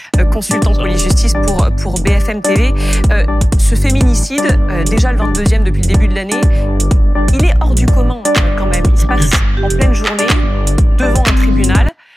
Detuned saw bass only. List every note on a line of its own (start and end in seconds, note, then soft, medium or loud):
0.14 0.25 G1 medium
0.27 0.36 A1 medium
0.62 1.09 G1 medium
1.10 1.57 A1 medium
1.59 1.94 G1 medium
1.96 2.18 F1 medium
2.69 3.02 G1 medium
3.04 3.51 A1 loud
3.52 3.99 G1 medium
4.01 4.12 G1 medium
4.14 4.23 A1 medium
4.49 4.96 G1 loud
4.98 5.44 A1 medium
5.46 5.81 G1 medium
5.83 6.05 F1 medium
6.56 6.89 G1 loud
6.91 7.13 G1 loud
7.15 7.50 G1 loud
7.53 7.86 A#1 loud
7.88 7.99 G1 medium
8.01 8.10 A1 loud
8.36 8.83 G1 medium
8.85 9.31 A1 medium
9.33 9.68 G1 medium
9.70 9.92 F1 medium
10.43 10.76 G1 loud
10.78 11.25 A1 medium
11.27 11.73 G1 loud
11.75 11.86 G1 medium